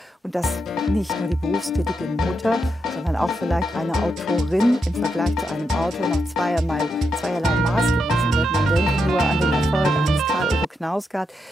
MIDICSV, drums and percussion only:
0, 0, Header, 1, 2, 480
1, 0, Start_track
1, 0, Key_signature, -2, "major"
1, 0, Tempo, 437956
1, 484, Time_signature, 4, 2, 24, 8
1, 11669, End_track
2, 0, Start_track
2, 0, Title_t, "Drums"
2, 477, Note_on_c, 9, 68, 56
2, 478, Note_on_c, 9, 36, 74
2, 478, Note_on_c, 9, 38, 59
2, 587, Note_off_c, 9, 38, 0
2, 587, Note_off_c, 9, 68, 0
2, 588, Note_off_c, 9, 36, 0
2, 844, Note_on_c, 9, 68, 50
2, 849, Note_on_c, 9, 38, 56
2, 953, Note_off_c, 9, 68, 0
2, 959, Note_off_c, 9, 38, 0
2, 960, Note_on_c, 9, 36, 74
2, 1069, Note_off_c, 9, 36, 0
2, 1201, Note_on_c, 9, 68, 55
2, 1204, Note_on_c, 9, 38, 52
2, 1310, Note_off_c, 9, 68, 0
2, 1314, Note_off_c, 9, 38, 0
2, 1442, Note_on_c, 9, 36, 70
2, 1552, Note_off_c, 9, 36, 0
2, 1685, Note_on_c, 9, 38, 57
2, 1687, Note_on_c, 9, 68, 53
2, 1794, Note_off_c, 9, 38, 0
2, 1796, Note_off_c, 9, 68, 0
2, 1923, Note_on_c, 9, 36, 75
2, 2032, Note_off_c, 9, 36, 0
2, 2044, Note_on_c, 9, 38, 56
2, 2048, Note_on_c, 9, 68, 54
2, 2154, Note_off_c, 9, 38, 0
2, 2157, Note_off_c, 9, 68, 0
2, 2398, Note_on_c, 9, 38, 62
2, 2400, Note_on_c, 9, 36, 77
2, 2400, Note_on_c, 9, 68, 58
2, 2508, Note_off_c, 9, 38, 0
2, 2510, Note_off_c, 9, 36, 0
2, 2510, Note_off_c, 9, 68, 0
2, 2761, Note_on_c, 9, 68, 54
2, 2766, Note_on_c, 9, 38, 55
2, 2871, Note_off_c, 9, 68, 0
2, 2875, Note_off_c, 9, 38, 0
2, 2882, Note_on_c, 9, 36, 74
2, 2883, Note_on_c, 9, 38, 23
2, 2992, Note_off_c, 9, 36, 0
2, 2993, Note_off_c, 9, 38, 0
2, 3114, Note_on_c, 9, 68, 52
2, 3122, Note_on_c, 9, 38, 54
2, 3224, Note_off_c, 9, 68, 0
2, 3232, Note_off_c, 9, 38, 0
2, 3361, Note_on_c, 9, 36, 75
2, 3470, Note_off_c, 9, 36, 0
2, 3603, Note_on_c, 9, 68, 55
2, 3604, Note_on_c, 9, 38, 58
2, 3712, Note_off_c, 9, 68, 0
2, 3714, Note_off_c, 9, 38, 0
2, 3843, Note_on_c, 9, 36, 75
2, 3953, Note_off_c, 9, 36, 0
2, 3964, Note_on_c, 9, 68, 58
2, 3968, Note_on_c, 9, 38, 58
2, 4074, Note_off_c, 9, 68, 0
2, 4077, Note_off_c, 9, 38, 0
2, 4316, Note_on_c, 9, 68, 56
2, 4318, Note_on_c, 9, 70, 69
2, 4322, Note_on_c, 9, 36, 76
2, 4323, Note_on_c, 9, 38, 62
2, 4425, Note_off_c, 9, 68, 0
2, 4428, Note_off_c, 9, 70, 0
2, 4432, Note_off_c, 9, 36, 0
2, 4433, Note_off_c, 9, 38, 0
2, 4566, Note_on_c, 9, 70, 52
2, 4675, Note_off_c, 9, 70, 0
2, 4684, Note_on_c, 9, 68, 55
2, 4690, Note_on_c, 9, 70, 22
2, 4693, Note_on_c, 9, 38, 55
2, 4794, Note_off_c, 9, 68, 0
2, 4800, Note_off_c, 9, 70, 0
2, 4802, Note_off_c, 9, 38, 0
2, 4804, Note_on_c, 9, 36, 72
2, 4805, Note_on_c, 9, 70, 69
2, 4913, Note_off_c, 9, 36, 0
2, 4915, Note_off_c, 9, 70, 0
2, 4939, Note_on_c, 9, 70, 21
2, 5043, Note_on_c, 9, 68, 53
2, 5047, Note_off_c, 9, 70, 0
2, 5047, Note_on_c, 9, 70, 59
2, 5050, Note_on_c, 9, 38, 55
2, 5152, Note_off_c, 9, 68, 0
2, 5157, Note_off_c, 9, 70, 0
2, 5160, Note_off_c, 9, 38, 0
2, 5177, Note_on_c, 9, 70, 20
2, 5179, Note_on_c, 9, 38, 21
2, 5286, Note_off_c, 9, 70, 0
2, 5286, Note_on_c, 9, 36, 75
2, 5289, Note_off_c, 9, 38, 0
2, 5292, Note_on_c, 9, 70, 70
2, 5396, Note_off_c, 9, 36, 0
2, 5402, Note_off_c, 9, 70, 0
2, 5424, Note_on_c, 9, 70, 22
2, 5528, Note_on_c, 9, 68, 55
2, 5529, Note_on_c, 9, 38, 61
2, 5532, Note_off_c, 9, 70, 0
2, 5532, Note_on_c, 9, 70, 58
2, 5638, Note_off_c, 9, 68, 0
2, 5639, Note_off_c, 9, 38, 0
2, 5642, Note_off_c, 9, 70, 0
2, 5767, Note_on_c, 9, 36, 78
2, 5767, Note_on_c, 9, 70, 69
2, 5876, Note_off_c, 9, 36, 0
2, 5877, Note_off_c, 9, 70, 0
2, 5885, Note_on_c, 9, 68, 59
2, 5897, Note_on_c, 9, 38, 63
2, 5994, Note_off_c, 9, 68, 0
2, 6005, Note_on_c, 9, 70, 55
2, 6007, Note_off_c, 9, 38, 0
2, 6115, Note_off_c, 9, 70, 0
2, 6128, Note_on_c, 9, 70, 21
2, 6238, Note_off_c, 9, 70, 0
2, 6243, Note_on_c, 9, 70, 72
2, 6247, Note_on_c, 9, 36, 72
2, 6247, Note_on_c, 9, 38, 60
2, 6249, Note_on_c, 9, 68, 56
2, 6353, Note_off_c, 9, 70, 0
2, 6356, Note_off_c, 9, 36, 0
2, 6356, Note_off_c, 9, 38, 0
2, 6358, Note_off_c, 9, 68, 0
2, 6374, Note_on_c, 9, 70, 21
2, 6377, Note_on_c, 9, 38, 22
2, 6478, Note_off_c, 9, 70, 0
2, 6478, Note_on_c, 9, 70, 52
2, 6487, Note_off_c, 9, 38, 0
2, 6588, Note_off_c, 9, 70, 0
2, 6604, Note_on_c, 9, 70, 21
2, 6609, Note_on_c, 9, 68, 54
2, 6618, Note_on_c, 9, 38, 58
2, 6714, Note_off_c, 9, 70, 0
2, 6719, Note_off_c, 9, 68, 0
2, 6723, Note_on_c, 9, 70, 70
2, 6728, Note_off_c, 9, 38, 0
2, 6730, Note_on_c, 9, 36, 76
2, 6833, Note_off_c, 9, 70, 0
2, 6840, Note_off_c, 9, 36, 0
2, 6853, Note_on_c, 9, 70, 22
2, 6962, Note_off_c, 9, 70, 0
2, 6971, Note_on_c, 9, 68, 57
2, 6973, Note_on_c, 9, 38, 57
2, 7081, Note_off_c, 9, 68, 0
2, 7083, Note_off_c, 9, 38, 0
2, 7204, Note_on_c, 9, 70, 77
2, 7207, Note_on_c, 9, 36, 77
2, 7314, Note_off_c, 9, 70, 0
2, 7316, Note_off_c, 9, 36, 0
2, 7448, Note_on_c, 9, 70, 58
2, 7452, Note_on_c, 9, 68, 56
2, 7453, Note_on_c, 9, 38, 60
2, 7558, Note_off_c, 9, 70, 0
2, 7562, Note_off_c, 9, 68, 0
2, 7563, Note_off_c, 9, 38, 0
2, 7576, Note_on_c, 9, 70, 21
2, 7685, Note_off_c, 9, 70, 0
2, 7686, Note_on_c, 9, 36, 75
2, 7687, Note_on_c, 9, 70, 74
2, 7796, Note_off_c, 9, 36, 0
2, 7796, Note_off_c, 9, 70, 0
2, 7805, Note_on_c, 9, 68, 58
2, 7809, Note_on_c, 9, 70, 21
2, 7812, Note_on_c, 9, 38, 59
2, 7915, Note_off_c, 9, 68, 0
2, 7919, Note_off_c, 9, 70, 0
2, 7922, Note_off_c, 9, 38, 0
2, 7932, Note_on_c, 9, 70, 54
2, 8041, Note_off_c, 9, 70, 0
2, 8054, Note_on_c, 9, 70, 21
2, 8162, Note_on_c, 9, 36, 81
2, 8162, Note_on_c, 9, 38, 66
2, 8164, Note_off_c, 9, 70, 0
2, 8164, Note_on_c, 9, 68, 61
2, 8164, Note_on_c, 9, 70, 88
2, 8272, Note_off_c, 9, 36, 0
2, 8272, Note_off_c, 9, 38, 0
2, 8273, Note_off_c, 9, 70, 0
2, 8274, Note_off_c, 9, 68, 0
2, 8285, Note_on_c, 9, 70, 25
2, 8297, Note_on_c, 9, 63, 62
2, 8395, Note_off_c, 9, 70, 0
2, 8396, Note_on_c, 9, 70, 67
2, 8407, Note_off_c, 9, 63, 0
2, 8506, Note_off_c, 9, 70, 0
2, 8521, Note_on_c, 9, 68, 58
2, 8529, Note_on_c, 9, 38, 59
2, 8631, Note_off_c, 9, 68, 0
2, 8634, Note_on_c, 9, 70, 84
2, 8638, Note_off_c, 9, 38, 0
2, 8642, Note_on_c, 9, 36, 82
2, 8744, Note_off_c, 9, 70, 0
2, 8751, Note_off_c, 9, 36, 0
2, 8873, Note_on_c, 9, 68, 62
2, 8877, Note_on_c, 9, 38, 61
2, 8881, Note_on_c, 9, 70, 67
2, 8884, Note_on_c, 9, 64, 61
2, 8983, Note_off_c, 9, 68, 0
2, 8987, Note_off_c, 9, 38, 0
2, 8991, Note_off_c, 9, 70, 0
2, 8994, Note_off_c, 9, 64, 0
2, 9119, Note_on_c, 9, 70, 85
2, 9121, Note_on_c, 9, 36, 83
2, 9122, Note_on_c, 9, 63, 59
2, 9229, Note_off_c, 9, 70, 0
2, 9231, Note_off_c, 9, 36, 0
2, 9232, Note_off_c, 9, 63, 0
2, 9361, Note_on_c, 9, 38, 62
2, 9361, Note_on_c, 9, 70, 70
2, 9362, Note_on_c, 9, 68, 58
2, 9471, Note_off_c, 9, 38, 0
2, 9471, Note_off_c, 9, 70, 0
2, 9472, Note_off_c, 9, 68, 0
2, 9477, Note_on_c, 9, 63, 62
2, 9477, Note_on_c, 9, 64, 55
2, 9494, Note_on_c, 9, 70, 23
2, 9587, Note_off_c, 9, 63, 0
2, 9587, Note_off_c, 9, 64, 0
2, 9600, Note_off_c, 9, 70, 0
2, 9600, Note_on_c, 9, 70, 82
2, 9603, Note_on_c, 9, 36, 88
2, 9710, Note_off_c, 9, 70, 0
2, 9712, Note_off_c, 9, 36, 0
2, 9714, Note_on_c, 9, 63, 55
2, 9715, Note_on_c, 9, 68, 61
2, 9724, Note_on_c, 9, 38, 60
2, 9824, Note_off_c, 9, 63, 0
2, 9825, Note_off_c, 9, 68, 0
2, 9831, Note_on_c, 9, 64, 59
2, 9834, Note_off_c, 9, 38, 0
2, 9844, Note_on_c, 9, 70, 64
2, 9941, Note_off_c, 9, 64, 0
2, 9954, Note_off_c, 9, 70, 0
2, 9965, Note_on_c, 9, 70, 23
2, 10068, Note_on_c, 9, 68, 60
2, 10074, Note_off_c, 9, 70, 0
2, 10080, Note_on_c, 9, 70, 81
2, 10081, Note_on_c, 9, 36, 81
2, 10083, Note_on_c, 9, 38, 64
2, 10177, Note_off_c, 9, 68, 0
2, 10189, Note_off_c, 9, 70, 0
2, 10190, Note_off_c, 9, 36, 0
2, 10193, Note_off_c, 9, 38, 0
2, 10203, Note_on_c, 9, 63, 62
2, 10207, Note_on_c, 9, 70, 23
2, 10211, Note_on_c, 9, 38, 25
2, 10313, Note_off_c, 9, 63, 0
2, 10316, Note_off_c, 9, 70, 0
2, 10317, Note_on_c, 9, 70, 61
2, 10321, Note_off_c, 9, 38, 0
2, 10426, Note_off_c, 9, 70, 0
2, 10444, Note_on_c, 9, 38, 58
2, 10444, Note_on_c, 9, 68, 58
2, 10553, Note_off_c, 9, 68, 0
2, 10553, Note_on_c, 9, 70, 84
2, 10554, Note_off_c, 9, 38, 0
2, 10560, Note_on_c, 9, 36, 82
2, 10662, Note_off_c, 9, 70, 0
2, 10670, Note_off_c, 9, 36, 0
2, 10793, Note_on_c, 9, 70, 66
2, 10794, Note_on_c, 9, 68, 61
2, 10803, Note_on_c, 9, 64, 64
2, 10806, Note_on_c, 9, 38, 59
2, 10903, Note_off_c, 9, 68, 0
2, 10903, Note_off_c, 9, 70, 0
2, 10912, Note_off_c, 9, 64, 0
2, 10916, Note_off_c, 9, 38, 0
2, 11025, Note_on_c, 9, 70, 90
2, 11040, Note_on_c, 9, 63, 59
2, 11041, Note_on_c, 9, 36, 83
2, 11134, Note_off_c, 9, 70, 0
2, 11149, Note_off_c, 9, 63, 0
2, 11151, Note_off_c, 9, 36, 0
2, 11156, Note_on_c, 9, 70, 27
2, 11266, Note_off_c, 9, 70, 0
2, 11267, Note_on_c, 9, 70, 69
2, 11280, Note_on_c, 9, 38, 64
2, 11286, Note_on_c, 9, 68, 60
2, 11376, Note_off_c, 9, 70, 0
2, 11389, Note_off_c, 9, 38, 0
2, 11392, Note_on_c, 9, 70, 26
2, 11395, Note_off_c, 9, 68, 0
2, 11396, Note_on_c, 9, 63, 61
2, 11396, Note_on_c, 9, 64, 56
2, 11502, Note_off_c, 9, 70, 0
2, 11505, Note_on_c, 9, 70, 91
2, 11506, Note_off_c, 9, 63, 0
2, 11506, Note_off_c, 9, 64, 0
2, 11519, Note_on_c, 9, 36, 83
2, 11615, Note_off_c, 9, 70, 0
2, 11629, Note_off_c, 9, 36, 0
2, 11669, End_track
0, 0, End_of_file